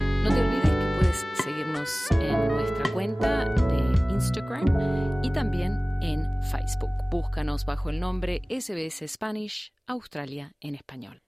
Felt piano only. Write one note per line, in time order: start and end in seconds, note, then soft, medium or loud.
0.00 0.27 F#3 medium
0.00 0.29 C#4 medium
0.00 0.29 E4 medium
0.00 0.67 G#4 medium
0.00 0.66 B4 medium
0.27 0.64 F#3 medium
0.27 0.65 C#4 medium
0.27 0.65 E4 medium
0.27 0.66 A4 medium
0.27 0.66 G#5 medium
0.64 1.82 G3 medium
0.64 1.83 D4 medium
0.64 1.83 F#4 medium
0.64 1.84 A4 medium
0.64 1.84 B4 medium
2.10 2.23 A2 medium
2.10 2.24 A3 medium
2.10 2.24 E4 medium
2.10 2.25 G#4 medium
2.10 2.25 C#5 medium
2.30 2.87 A2 medium
2.30 2.37 G#3 medium
2.30 2.88 E4 medium
2.30 2.88 G#4 medium
2.30 2.89 E5 medium
2.37 2.90 A3 medium
3.20 3.57 A2 medium
3.20 3.57 A3 medium
3.20 3.57 E4 medium
3.20 3.58 G#4 medium
3.20 3.58 E5 medium
3.57 4.67 B2 medium
3.57 4.67 B3 medium
3.57 4.68 E4 medium
3.57 4.68 A4 medium
3.57 4.68 C#5 medium
4.61 8.28 F#3 medium
4.61 8.32 C#4 medium
4.68 8.35 G#4 medium
4.68 8.38 A4 medium
4.75 8.42 E5 medium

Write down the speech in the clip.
No te olvides que puedes seguirnos en nuestra cuenta de Instagram y también en Facebook. Búscanos bajo el nombre SBS Spanish Australia en español.